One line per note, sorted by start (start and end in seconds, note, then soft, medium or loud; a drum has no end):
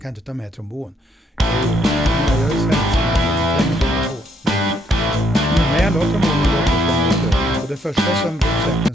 1.40 1.61 A1 medium
1.40 1.61 A2 medium
1.40 1.62 E3 medium
1.40 1.62 A3 loud
1.40 kick medium
1.40 open hi-hat medium
1.62 1.82 A1 medium
1.62 1.80 A2 medium
1.62 1.80 E3 medium
1.62 open hi-hat medium
1.83 2.04 D2 medium
1.83 2.05 D3 medium
1.83 2.06 A3 medium
1.83 2.06 D4 medium
1.83 snare loud
1.83 open hi-hat medium
1.96 snare soft
2.05 2.26 A1 medium
2.05 2.27 A2 medium
2.05 2.27 E3 medium
2.05 2.28 A3 loud
2.05 kick medium
2.05 open hi-hat medium
2.28 2.48 A1 medium
2.28 2.46 A2 medium
2.28 2.46 E3 medium
2.28 kick medium
2.28 open hi-hat medium
2.50 2.71 A1 medium
2.50 2.67 A2 medium
2.50 2.68 E3 medium
2.50 open hi-hat medium
2.71 2.92 G1 medium
2.71 2.93 G2 medium
2.71 2.93 D3 loud
2.71 2.93 G3 medium
2.71 snare loud
2.71 open hi-hat medium
2.93 3.14 A1 medium
2.93 3.14 A2 medium
2.93 3.14 E3 medium
2.93 3.15 A3 medium
2.93 kick medium
2.93 open hi-hat medium
3.15 3.56 E2 medium
3.15 3.58 E3 medium
3.15 3.59 B3 medium
3.15 3.59 E4 medium
3.15 kick medium
3.15 open hi-hat medium
3.37 open hi-hat medium
3.59 3.80 A1 medium
3.59 3.77 A2 medium
3.59 3.77 E3 medium
3.59 snare loud
3.59 open hi-hat medium
3.71 snare soft
3.81 4.02 C2 medium
3.81 4.02 C3 medium
3.81 4.03 G3 medium
3.81 4.03 C4 medium
3.81 kick medium
3.81 open hi-hat soft
4.03 open hi-hat medium
4.26 open hi-hat medium
4.47 4.68 G2 medium
4.47 4.69 G3 medium
4.47 4.69 D4 loud
4.47 4.69 G4 loud
4.47 snare loud
4.47 open hi-hat medium
4.69 muted fingered electric bass stroke soft
4.69 muted distorted electric guitar stroke medium
4.69 muted overdriven electric guitar stroke medium
4.69 open hi-hat soft
4.91 5.11 A1 medium
4.91 5.12 A2 medium
4.91 5.13 E3 medium
4.91 5.13 A3 loud
4.91 kick medium
4.91 open hi-hat medium
5.13 5.33 A1 medium
5.13 5.31 A2 medium
5.13 5.31 E3 medium
5.13 open hi-hat medium
5.34 5.55 D2 medium
5.34 5.56 D3 medium
5.34 5.56 A3 medium
5.34 5.57 D4 medium
5.34 snare loud
5.34 open hi-hat medium
5.56 5.77 A1 medium
5.56 5.79 A2 medium
5.56 5.79 E3 medium
5.56 5.79 A3 medium
5.56 kick medium
5.56 open hi-hat soft
5.78 5.99 A1 medium
5.78 5.97 A2 medium
5.78 5.97 E3 medium
5.78 kick medium
5.78 open hi-hat medium
6.00 6.21 A1 medium
6.00 6.19 A2 medium
6.00 6.19 E3 medium
6.00 open hi-hat medium
6.23 6.43 G1 medium
6.23 6.44 G2 medium
6.23 6.44 D3 medium
6.23 6.45 G3 loud
6.23 snare loud
6.23 open hi-hat medium
6.44 6.65 A1 medium
6.44 6.66 A2 medium
6.44 6.65 E3 medium
6.44 6.66 A3 loud
6.44 kick medium
6.44 open hi-hat soft
6.66 7.07 E2 medium
6.66 7.09 E3 loud
6.66 7.10 B3 medium
6.66 7.10 E4 loud
6.66 kick medium
6.66 open hi-hat medium
6.89 open hi-hat medium
7.10 7.30 A1 medium
7.10 7.28 A2 soft
7.10 7.28 E3 medium
7.10 snare loud
7.10 open hi-hat medium
7.22 snare soft
7.32 7.53 C2 medium
7.32 7.54 C3 medium
7.32 7.54 G3 medium
7.32 7.54 C4 medium
7.32 kick loud
7.32 open hi-hat soft
7.54 open hi-hat medium
7.76 open hi-hat soft
7.97 8.18 G2 medium
7.97 8.19 G3 medium
7.97 8.20 D4 medium
7.97 8.20 G4 medium
7.97 snare loud
7.97 open hi-hat medium
8.19 muted fingered electric bass stroke soft
8.19 muted distorted electric guitar stroke medium
8.19 muted overdriven electric guitar stroke medium
8.19 open hi-hat soft
8.41 8.62 A1 medium
8.41 8.63 A2 medium
8.41 8.64 E3 medium
8.41 8.64 A3 loud
8.41 kick medium
8.41 open hi-hat medium
8.63 8.84 A1 medium
8.63 8.82 A2 medium
8.63 8.82 E3 medium
8.63 open hi-hat soft
8.85 8.88 D2 medium
8.85 open hi-hat medium